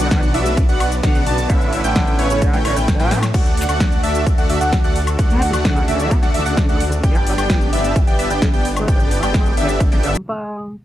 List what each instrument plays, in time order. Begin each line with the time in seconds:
Already playing: supersaw synth F#3 B3 D4
0.00 detuned saw bass B1, supersaw synth B3 D4 F#4 D5 F#5, analog synth lead F#5
0.11 kick, snare, closed hi-hat, ride, shaker
0.23 closed hi-hat, shaker
0.34 detuned saw bass B1, supersaw synth B3 D4 F#4 D5 E5, analog synth lead E5, open hi-hat, ride
0.46 closed hi-hat, shaker
0.57 kick, closed hi-hat, ride, shaker
0.69 detuned saw bass B1, supersaw synth B3 D4 F#4 D5 F#5, analog synth lead F#5, closed hi-hat, shaker
0.80 open hi-hat, ride, high woodblock
0.92 closed hi-hat, shaker
1.03 detuned saw bass B1, supersaw synth B3 D4 F#4 D5 F#5, analog synth lead F#5, kick, snare, closed hi-hat, ride, shaker
1.15 detuned saw bass B1, supersaw synth B3 D4 F#4 D5 F#5, analog synth lead F#5, closed hi-hat, shaker
1.26 detuned saw bass B1, supersaw synth B3 D4 F#4 D5 A5, analog synth lead A5, open hi-hat, ride
1.38 closed hi-hat, shaker
1.50 detuned saw bass A1, supersaw synth A3 C#4 E4 B4 E5, analog synth lead E5, kick, closed hi-hat, ride, shaker
1.61 closed hi-hat, shaker
1.73 open hi-hat, ride
1.84 detuned saw bass A1, supersaw synth A3 C#4 E4 B4 G5, analog synth lead G5, closed hi-hat, shaker
1.96 kick, snare, closed hi-hat, ride, shaker
2.07 closed hi-hat, shaker
2.19 detuned saw bass A1, supersaw synth A3 C#4 E4 B4 C#5, analog synth lead C#5, open hi-hat, ride
2.30 closed hi-hat, shaker
2.42 kick, closed hi-hat, ride, shaker
2.53 detuned saw bass A1, supersaw synth A3 C#4 E4 B4 G5, analog synth lead G5, snare, closed hi-hat, shaker
2.65 detuned saw bass A1, supersaw synth A3 C#4 E4 B4 C#5, analog synth lead C#5, open hi-hat, ride, high woodblock
2.76 detuned saw bass A1, supersaw synth A3 C#4 E4 B4 G5, analog synth lead G5, open hi-hat, shaker
2.88 kick, snare, closed hi-hat, ride, shaker
3.00 detuned saw bass A2, supersaw synth A3 C#4 E4 B4 G5, analog synth lead G5, snare, closed hi-hat, shaker
3.11 snare, open hi-hat, ride
3.23 snare, closed hi-hat, high woodblock, shaker
3.34 detuned saw bass D2, supersaw synth D3 A3 D4 F#4 A4 D5 F#5, analog synth lead F#5, kick, closed hi-hat, crash, ride, shaker
3.46 closed hi-hat, shaker
3.57 open hi-hat, ride
3.69 detuned saw bass D2, supersaw synth A3 D4 F#4 D5 F#5, analog synth lead F#5, closed hi-hat, high woodblock, shaker
3.80 kick, snare, closed hi-hat, ride, shaker
3.92 closed hi-hat, shaker
4.03 detuned saw bass D2, supersaw synth A3 D4 F#4 D5 E5, analog synth lead E5, open hi-hat, ride
4.15 closed hi-hat, shaker
4.27 kick, closed hi-hat, ride, shaker
4.38 detuned saw bass D2, supersaw synth A3 D4 F#4 D5 F#5, analog synth lead F#5, closed hi-hat, shaker
4.50 detuned saw bass D2, supersaw synth A3 D4 F#4 D5 E5, analog synth lead E5, open hi-hat, ride
4.61 detuned saw bass D2, supersaw synth A3 D4 F#4 D5 F#5, analog synth lead F#5, closed hi-hat, shaker
4.73 kick, snare, closed hi-hat, ride, shaker
4.84 detuned saw bass D2, supersaw synth A3 D4 F#4 D5 F#5, analog synth lead F#5, closed hi-hat, shaker
4.96 open hi-hat, ride
5.07 closed hi-hat, high woodblock, shaker
5.19 detuned saw bass D2, supersaw synth A3 D4 F#4 D5 F#5, analog synth lead F#5, kick, closed hi-hat, ride, shaker
5.30 closed hi-hat, shaker
5.42 open hi-hat, ride
5.53 detuned saw bass D2, supersaw synth A3 D4 F#4 D5 F#5, analog synth lead F#5, closed hi-hat, high woodblock, shaker
5.65 kick, snare, closed hi-hat, ride, shaker
5.76 closed hi-hat, shaker
5.88 detuned saw bass D2, supersaw synth A3 D4 F#4 D5 E5, analog synth lead E5, open hi-hat, ride
6.00 closed hi-hat, shaker
6.11 kick, closed hi-hat, ride, shaker
6.23 detuned saw bass D2, supersaw synth A3 D4 F#4 D5 F#5, analog synth lead F#5, snare, closed hi-hat, shaker
6.34 detuned saw bass D2, supersaw synth A3 D4 F#4 D5 E5, analog synth lead E5, open hi-hat, ride
6.46 detuned saw bass D2, supersaw synth A3 D4 F#4 D5 F#5, analog synth lead F#5, open hi-hat, shaker
6.57 kick, snare, closed hi-hat, ride, shaker
6.69 detuned saw bass D2, supersaw synth A3 D4 F#4 D5 F#5, analog synth lead F#5, closed hi-hat, shaker
6.80 open hi-hat, ride
6.92 closed hi-hat, shaker
7.03 detuned saw bass G1, supersaw synth B3 D4 G4 D5 G5, analog synth lead G5, kick, closed hi-hat, ride, shaker
7.15 closed hi-hat, shaker
7.27 open hi-hat, ride
7.38 detuned saw bass G1, supersaw synth B3 D4 G4 D5 G5, analog synth lead G5, closed hi-hat, high woodblock, shaker
7.50 kick, snare, closed hi-hat, ride, shaker
7.61 closed hi-hat, shaker
7.73 detuned saw bass G1, supersaw synth B3 D4 G4 D5 E5, analog synth lead E5, open hi-hat, ride
7.84 closed hi-hat, shaker
7.96 kick, closed hi-hat, ride, shaker
8.07 detuned saw bass G1, supersaw synth B3 D4 G4 D5 G5, analog synth lead G5, closed hi-hat, shaker
8.19 detuned saw bass G1, supersaw synth B3 D4 G4 D5 E5, analog synth lead E5, open hi-hat, ride
8.30 detuned saw bass G1, supersaw synth B3 D4 G4 D5 G5, analog synth lead G5, closed hi-hat, shaker
8.42 kick, snare, closed hi-hat, ride, shaker
8.53 detuned saw bass G1, supersaw synth B3 D4 G4 D5 G5, analog synth lead G5, closed hi-hat, shaker
8.65 open hi-hat, ride
8.77 closed hi-hat, high woodblock, shaker
8.88 detuned saw bass G1, supersaw synth B3 D4 G4 A4 D5 G5, analog synth lead G5, kick, closed hi-hat, ride, shaker
9.00 closed hi-hat, shaker
9.11 open hi-hat, ride
9.23 detuned saw bass G1, supersaw synth B3 D4 G4 D5 G5, analog synth lead G5, closed hi-hat, high woodblock, shaker
9.34 kick, snare, closed hi-hat, ride, shaker
9.46 closed hi-hat, shaker
9.57 detuned saw bass G1, supersaw synth B3 D4 G4 D5 E5, analog synth lead E5, open hi-hat, ride
9.69 closed hi-hat, shaker
9.80 kick, closed hi-hat, ride, shaker
9.92 detuned saw bass G1, supersaw synth B3 D4 G4 D5 G5, analog synth lead G5, snare, closed hi-hat, shaker
10.03 detuned saw bass G1, supersaw synth B3 D4 G4 D5 E5, analog synth lead E5, open hi-hat, ride